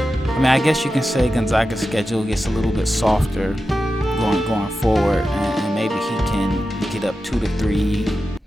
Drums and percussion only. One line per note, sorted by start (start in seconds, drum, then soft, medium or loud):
0.14 kick medium
0.25 kick medium
0.25 snare soft
0.44 snare soft
0.44 ride soft
0.56 snare loud
0.56 hi-hat pedal soft
0.56 ride soft
0.88 snare soft
1.07 ride medium
1.19 kick loud
1.19 ride medium
1.51 kick medium
1.51 snare soft
1.71 ride medium
1.82 snare medium
1.82 hi-hat pedal soft
1.82 ride medium
2.32 ride medium
2.45 ride medium
2.64 kick medium
2.75 kick medium
2.75 snare soft
2.94 snare soft
2.94 ride medium
3.07 snare loud
3.07 hi-hat pedal soft
3.07 ride medium
3.58 ride medium
3.69 kick loud
3.69 ride medium
4.01 kick medium
4.21 ride medium
4.32 snare medium
4.32 hi-hat pedal soft
4.32 ride medium
4.82 kick medium
4.82 ride medium
4.95 ride medium
5.14 kick medium
5.25 kick medium
5.25 snare soft
5.44 snare soft
5.44 ride medium
5.56 snare loud
5.56 hi-hat pedal soft
5.56 ride medium
5.88 snare soft
6.07 ride medium
6.19 kick loud
6.19 ride medium
6.51 kick medium
6.51 snare soft
6.70 ride medium
6.82 snare medium
6.82 hi-hat pedal soft
6.82 ride medium
7.33 ride medium
7.45 ride medium
7.64 kick medium
7.75 kick medium
7.75 snare soft
7.94 ride medium
8.06 snare loud
8.06 hi-hat pedal soft
8.06 ride medium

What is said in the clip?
I mean, I guess you can say Gonzaga's schedule gets a little bit softer going going forward, and, and maybe he can get up two to three